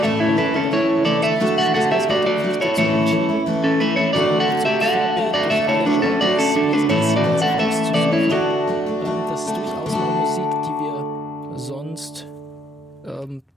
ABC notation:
X:1
M:4/4
L:1/16
Q:1/4=175
K:D
V:1 name="Clean electric guitar"
[Ae]2 [Ec]2 [EB]2 [CA]2 [Ec]4 [Ad]2 [Ae]2- | [Ae]2 [Af]2 [Af]2 [Ge]2 [Fd]2 [Fd]4 [Ec]2 | [Ec]8 z2 [CA]2 [EB]2 [Ec]2 | [Fd]3 [Af]3 [Ge]2 [Af]6 [Fd]2 |
[Ae]2 [Ec]2 [DB]2 [CA]2 [Fd]2 [CA]2 [DA]2 [DB]2 | [Ec]3 [Fd]3 [Af]2 [Ae]4 [Ad]2 [Ec]2 | [Fd]12 z4 | z16 |
z16 |]
V:2 name="Steel-string acoustic guitar"
[A,,E,A,CE]4 [E,A,CE]2 [A,CE]2 [E,A,CE]4 [E,A,CE]2 [A,CE]2 | [D,A,DF]4 [D,A,DF]2 [A,DF]2 [D,A,DF]4 [D,A,DF]2 [A,DF]2 | [A,,E,A,CE]4 [E,A,CE]2 [A,CE]2 [E,A,CE]4 [E,A,CE]2 [A,CE]2 | [D,A,DF]4 [D,A,DF]2 [A,DF]2 [D,A,DF]4 [D,A,DF]2 [A,DF]2 |
[D,A,DF]4 [D,A,DF]2 [A,DF]2 [D,A,DF]4 [D,A,DF]2 [A,DF]2 | [A,,E,A,CE]4 [E,A,CE]2 [A,CE]2 [E,A,CE]4 [E,A,CE]2 [A,CE]2 | [D,A,DF]4 [D,A,DF]2 [A,DF]2 [D,A,DF]4 [D,A,DF]2 [A,DF]2 | [D,A,DF]16- |
[D,A,DF]16 |]